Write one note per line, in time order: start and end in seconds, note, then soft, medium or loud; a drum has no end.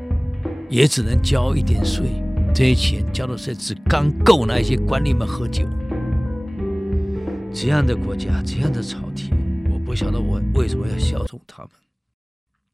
0.00 0.41 B3 medium
0.00 0.40 B4 medium
0.11 0.38 F#1 medium
0.11 kick medium
0.34 ride medium
0.43 snare loud
0.43 hi-hat pedal soft
0.43 ride medium
1.02 1.11 E1 medium
1.02 ride medium
1.12 2.34 F1 loud
1.12 1.48 C4 medium
1.12 1.78 C5 medium
1.12 kick loud
1.12 ride medium
1.48 3.82 D#3 medium
1.48 3.82 G3 soft
1.48 3.83 A3 medium
1.48 3.83 C4 medium
1.68 kick medium
1.68 ride medium
1.75 2.50 D#5 medium
1.75 1.81 F5 medium
1.81 2.46 D#4 medium
1.81 snare loud
1.81 hi-hat pedal soft
1.81 ride medium
2.37 2.47 G1 medium
2.37 kick medium
2.37 snare soft
2.37 ride medium
2.47 3.49 D4 medium
2.47 3.47 D5 medium
2.47 kick medium
2.47 ride medium
2.72 kick medium
2.84 3.01 F1 medium
2.84 kick medium
3.07 3.16 G1 medium
3.07 snare soft
3.07 ride medium
3.86 4.31 D2 loud
3.86 4.35 F#3 medium
3.86 4.35 B3 medium
3.86 4.36 E4 medium
3.86 4.02 F#4 medium
3.86 kick loud
3.86 ride medium
4.20 4.91 G#4 medium
4.20 kick medium
4.42 4.52 G1 medium
4.42 ride soft
4.54 4.89 F#1 medium
4.54 5.03 E3 medium
4.54 5.03 G#3 soft
4.54 5.04 A#3 soft
4.54 5.04 D#4 medium
4.54 snare loud
4.54 hi-hat pedal soft
4.54 ride medium
4.89 5.16 A#1 medium
4.89 5.59 B4 medium
5.10 kick medium
5.10 ride medium
5.21 5.68 B1 medium
5.21 5.87 A3 medium
5.21 5.87 C4 soft
5.21 5.87 D#4 medium
5.21 ride medium
5.57 5.91 C5 medium
5.57 kick medium
5.79 5.88 C2 medium
5.79 ride medium
5.89 6.18 B1 medium
5.89 6.55 A3 medium
5.89 6.55 C4 soft
5.89 6.55 D#4 medium
5.89 6.27 C5 medium
5.89 snare loud
5.89 hi-hat pedal soft
5.89 ride medium
6.12 kick medium
6.24 6.51 D#2 medium
6.24 6.41 B4 medium
6.48 ride medium
6.57 7.03 E2 loud
6.57 7.90 G3 medium
6.57 7.90 D4 medium
6.57 7.91 F#4 medium
6.57 7.17 G4 medium
6.57 ride medium
6.92 kick medium
7.14 7.51 A1 medium
7.14 7.63 A4 medium
7.14 snare soft
7.14 ride soft
7.27 snare loud
7.27 hi-hat pedal soft
7.27 ride medium
7.61 7.88 G1 medium
7.61 8.26 B4 medium
7.82 kick medium
7.82 snare soft
7.82 ride medium
7.95 8.40 A1 medium
7.95 9.27 G3 medium
7.95 9.27 B3 medium
7.95 9.28 C#4 medium
7.95 9.28 F#4 medium
7.95 ride medium
8.29 kick medium
8.52 8.61 B1 medium
8.52 snare soft
8.52 ride medium
8.62 snare loud
8.62 hi-hat pedal soft
8.62 ride medium
8.98 9.25 C#2 medium
9.21 ride medium
9.32 9.76 D2 loud
9.32 9.81 F#3 medium
9.32 9.81 B3 medium
9.32 9.81 E4 medium
9.32 kick loud
9.32 ride medium
9.66 kick medium
9.88 9.98 G1 medium
9.88 ride soft
10.00 10.35 F#1 medium
10.00 10.49 E3 medium
10.00 10.49 G#3 medium
10.00 10.49 A#3 soft
10.00 10.49 D#4 medium
10.00 snare loud
10.00 hi-hat pedal soft
10.00 ride medium
10.35 10.62 A#1 medium
10.56 kick medium
10.56 snare soft
10.56 ride medium
10.67 11.13 B1 medium
10.67 11.27 A3 medium
10.67 11.27 C4 medium
10.67 11.27 D#4 medium
10.67 10.79 G4 medium
10.67 ride medium
10.92 11.03 A4 medium
11.02 11.26 B4 medium
11.02 kick medium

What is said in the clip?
也只能交一点税。这些钱交的税只刚够那些官吏们喝酒。这样的国家，这样的朝廷，我不晓得我为什么要效忠他们。